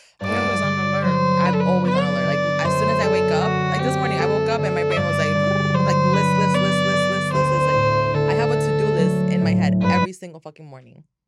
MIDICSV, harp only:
0, 0, Header, 1, 2, 480
1, 0, Start_track
1, 0, Key_signature, 1, "major"
1, 0, Tempo, 808625
1, 123, Time_signature, 3, 2, 24, 8
1, 1560, Tempo, 784314
1, 4440, Tempo, 826446
1, 6023, End_track
2, 0, Start_track
2, 0, Title_t, "Harp"
2, 0, Program_c, 0, 46
2, 123, Note_on_c, 0, 43, 40
2, 369, Note_on_c, 0, 50, 34
2, 614, Note_on_c, 0, 54, 34
2, 852, Note_on_c, 0, 62, 41
2, 1092, Note_on_c, 0, 59, 36
2, 1321, Note_off_c, 0, 50, 0
2, 1328, Note_on_c, 0, 50, 36
2, 1353, Note_off_c, 0, 54, 0
2, 1563, Note_on_c, 0, 42, 44
2, 1589, Note_off_c, 0, 43, 0
2, 1589, Note_off_c, 0, 50, 0
2, 1802, Note_on_c, 0, 50, 37
2, 2277, Note_on_c, 0, 60, 40
2, 2314, Note_off_c, 0, 59, 0
2, 2515, Note_on_c, 0, 57, 37
2, 2543, Note_off_c, 0, 62, 0
2, 2746, Note_off_c, 0, 50, 0
2, 2753, Note_on_c, 0, 50, 38
2, 2990, Note_on_c, 0, 43, 46
2, 3023, Note_off_c, 0, 42, 0
2, 3023, Note_off_c, 0, 50, 0
2, 3227, Note_on_c, 0, 50, 42
2, 3459, Note_on_c, 0, 54, 39
2, 3705, Note_on_c, 0, 62, 41
2, 3952, Note_on_c, 0, 59, 42
2, 3989, Note_off_c, 0, 60, 0
2, 4187, Note_off_c, 0, 50, 0
2, 4194, Note_on_c, 0, 50, 39
2, 4228, Note_off_c, 0, 54, 0
2, 4439, Note_on_c, 0, 38, 46
2, 4468, Note_off_c, 0, 43, 0
2, 4468, Note_off_c, 0, 50, 0
2, 4546, Note_off_c, 0, 57, 0
2, 4674, Note_on_c, 0, 45, 39
2, 4905, Note_on_c, 0, 50, 38
2, 4936, Note_off_c, 0, 45, 0
2, 5148, Note_on_c, 0, 57, 36
2, 5368, Note_off_c, 0, 62, 0
2, 5397, Note_on_c, 0, 54, 38
2, 5647, Note_on_c, 0, 45, 37
2, 5673, Note_off_c, 0, 50, 0
2, 5781, Note_off_c, 0, 59, 0
2, 5883, Note_on_c, 0, 43, 47
2, 5912, Note_off_c, 0, 38, 0
2, 5912, Note_off_c, 0, 45, 0
2, 5912, Note_off_c, 0, 54, 0
2, 6002, Note_on_c, 0, 50, 37
2, 6023, Note_off_c, 0, 43, 0
2, 6023, Note_off_c, 0, 50, 0
2, 6023, Note_off_c, 0, 57, 0
2, 6023, End_track
0, 0, End_of_file